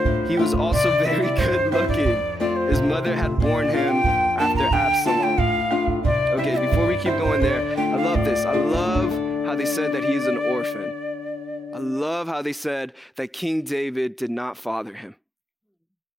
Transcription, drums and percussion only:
0.05 bombo low
0.37 bombo rim
0.54 bombo low
0.72 bombo low
1.38 bombo low
1.72 bombo rim
1.89 bombo low
2.05 bombo low
2.72 bombo low
3.22 bombo low
3.38 bombo low
4.04 bombo low
4.38 bombo rim
4.55 bombo low
4.71 bombo low
5.38 bombo low
5.71 bombo rim
5.87 bombo low
6.05 bombo low
6.72 bombo low
7.06 bombo rim
7.25 bombo low
7.42 bombo low
8.15 bombo low
8.74 bombo low
8.95 bombo low

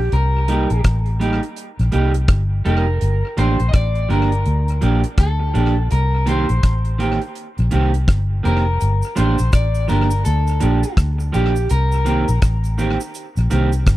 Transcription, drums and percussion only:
0.12 closed hi-hat
0.48 closed hi-hat
0.70 closed hi-hat
0.84 kick, cross-stick, closed hi-hat
1.06 closed hi-hat
1.21 closed hi-hat
1.43 closed hi-hat
1.56 closed hi-hat
1.79 closed hi-hat
1.92 closed hi-hat
2.14 closed hi-hat
2.28 kick, cross-stick, closed hi-hat
2.65 closed hi-hat
3.01 closed hi-hat
3.38 closed hi-hat
3.59 closed hi-hat
3.73 kick, cross-stick, closed hi-hat
3.95 closed hi-hat
4.10 closed hi-hat
4.32 closed hi-hat
4.46 closed hi-hat
4.68 closed hi-hat
4.82 closed hi-hat
5.04 closed hi-hat
5.18 kick, cross-stick, closed hi-hat
5.55 closed hi-hat
5.91 closed hi-hat
6.27 closed hi-hat
6.49 closed hi-hat
6.63 kick, cross-stick, closed hi-hat
6.85 closed hi-hat
7.00 closed hi-hat
7.22 closed hi-hat
7.35 closed hi-hat
7.58 closed hi-hat
7.71 closed hi-hat
7.94 closed hi-hat
8.08 kick, cross-stick, closed hi-hat
8.45 closed hi-hat
8.81 closed hi-hat, cabasa
9.02 cabasa
9.16 closed hi-hat, cabasa
9.38 closed hi-hat, cabasa
9.53 kick, cross-stick, closed hi-hat, cabasa
9.75 closed hi-hat, cabasa
9.89 closed hi-hat, cabasa
10.11 closed hi-hat, cabasa
10.25 closed hi-hat, cabasa
10.47 closed hi-hat, cabasa
10.60 closed hi-hat, cabasa
10.83 closed hi-hat, cabasa
10.97 kick, cross-stick, closed hi-hat, cabasa
11.20 cabasa
11.34 closed hi-hat, cabasa
11.56 cabasa
11.69 closed hi-hat, cabasa
11.92 cabasa
12.06 closed hi-hat, cabasa
12.28 closed hi-hat, cabasa
12.42 kick, cross-stick, closed hi-hat, cabasa
12.64 closed hi-hat, cabasa
12.79 closed hi-hat, cabasa
13.00 closed hi-hat, cabasa
13.14 closed hi-hat, cabasa
13.37 closed hi-hat, cabasa
13.51 closed hi-hat, cabasa
13.72 closed hi-hat, cabasa
13.87 kick, cross-stick, closed hi-hat, cabasa

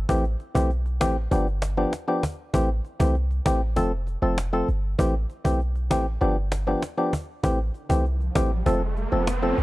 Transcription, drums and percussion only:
0.09 cajon bass
0.24 cajon slap
0.40 cajon slap
0.55 cajon bass
0.70 cajon slap
0.86 cajon slap
1.01 cajon bass, cajon slap
1.32 cajon bass
1.47 cajon slap
1.62 cajon slap
1.93 cajon slap
2.23 cajon bass
2.54 cajon bass
2.85 cajon slap
3.00 cajon bass
3.15 cajon slap
3.31 cajon slap
3.46 cajon bass, cajon slap
3.77 cajon bass
4.07 cajon slap
4.38 cajon slap
4.53 cajon slap
4.68 cajon slap
4.99 cajon bass
5.30 cajon slap
5.45 cajon bass
5.60 cajon slap
5.75 cajon slap
5.91 cajon bass, cajon slap
6.21 cajon slap
6.52 cajon slap
6.83 cajon slap
6.98 cajon slap
7.13 cajon bass
7.44 cajon bass
7.74 cajon slap
7.90 cajon bass
8.05 cajon slap
8.20 cajon slap
8.35 cajon bass, cajon slap
8.66 cajon bass
8.97 cajon slap
9.27 cajon slap
9.43 cajon slap
9.58 cajon slap

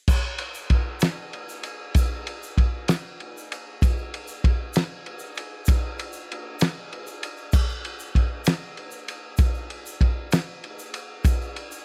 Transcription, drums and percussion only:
0.08 kick, crash, shaker
0.38 ride
0.55 shaker
0.70 kick, ride
1.00 snare, ride, shaker
1.33 ride
1.49 shaker
1.63 ride, shaker
1.94 kick, ride, shaker
2.27 ride
2.43 shaker
2.58 kick, ride
2.88 snare, ride, shaker
3.20 ride
3.37 shaker
3.52 ride, shaker
3.82 kick, ride, shaker
3.97 shaker
4.14 ride
4.28 shaker
4.44 kick, ride
4.74 snare, ride, shaker
5.06 ride
5.19 shaker
5.35 ride, shaker
5.66 kick, ride, shaker
5.98 ride, shaker
6.13 shaker
6.32 ride
6.60 snare, ride, shaker
6.93 ride
7.07 shaker
7.23 ride, shaker
7.37 shaker
7.53 kick, crash, shaker
7.69 shaker
7.85 ride
8.00 shaker
8.15 kick, ride
8.45 snare, ride, shaker
8.77 ride
8.91 shaker
9.08 ride, shaker
9.37 kick, ride, shaker
9.54 shaker
9.70 ride
9.86 shaker
10.01 kick, ride
10.32 snare, ride, shaker
10.64 ride
10.79 shaker
10.94 ride, shaker
11.25 kick, ride, shaker
11.42 shaker
11.56 ride
11.72 shaker

